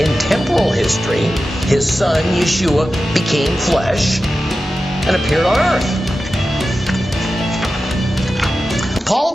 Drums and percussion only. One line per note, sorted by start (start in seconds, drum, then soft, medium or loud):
0.06 kick loud
0.06 crash medium
0.32 snare loud
0.32 crash medium
0.58 kick medium
0.58 crash medium
0.83 kick loud
0.83 crash medium
1.10 crash medium
1.37 kick loud
1.37 crash medium
1.63 kick loud
1.63 crash medium
1.89 kick medium
1.89 crash medium
2.15 kick loud
2.15 crash medium
2.41 snare loud
2.41 crash medium
2.68 kick loud
2.68 crash medium
2.94 kick loud
2.94 crash medium
3.20 crash medium
3.45 kick loud
3.45 crash medium
3.71 kick loud
3.71 crash medium
3.97 kick loud
3.97 crash medium
4.23 kick loud
4.23 crash medium
4.50 snare loud
4.50 crash medium
4.76 crash medium
5.02 kick loud
5.02 crash medium
5.29 kick loud
5.29 crash medium
5.54 kick loud
5.54 crash medium
5.81 kick loud
5.81 crash medium
6.07 kick loud
6.07 crash medium
6.33 kick loud
6.33 crash medium
6.60 snare loud
6.60 crash medium
6.87 kick medium
6.87 crash medium
7.12 kick loud
7.12 crash medium
7.38 crash medium
7.64 kick loud
7.64 crash medium
7.91 kick loud
7.91 crash medium
8.17 kick loud
8.17 crash medium
8.44 kick loud
8.44 crash medium
8.70 snare loud
8.70 crash medium